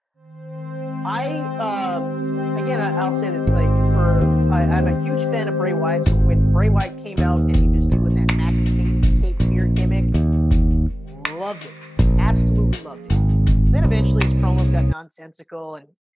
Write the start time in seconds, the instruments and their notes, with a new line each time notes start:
0.14 ambient pad D#3, synth texture C4 C5
0.51 ambient pad G#3 C4
1.22 ambient pad C5
1.31 ambient pad G4
3.47 fingered electric bass G#1
4.21 fingered electric bass D#2
6.06 fingered electric bass G#1, kick, closed hi-hat
6.80 closed hi-hat
7.17 fingered electric bass D#2, closed hi-hat
7.54 kick, closed hi-hat
7.92 fingered electric bass A#1
8.29 finger snap, closed hi-hat
8.66 closed hi-hat
9.03 kick, closed hi-hat
9.40 fingered electric bass A#1, closed hi-hat
9.76 closed hi-hat
10.14 fingered electric bass D#2, closed hi-hat
10.51 kick, closed hi-hat
11.25 finger snap, closed hi-hat
11.61 closed hi-hat
11.99 fingered electric bass A#1, ambient pad F3, kick, closed hi-hat
12.38 ambient pad A#3 C#4 G#4
12.73 closed hi-hat
13.10 fingered electric bass G#1, closed hi-hat
13.34 ambient pad C#5
13.47 kick, closed hi-hat
13.84 fingered electric bass C2
14.20 finger snap, closed hi-hat
14.58 closed hi-hat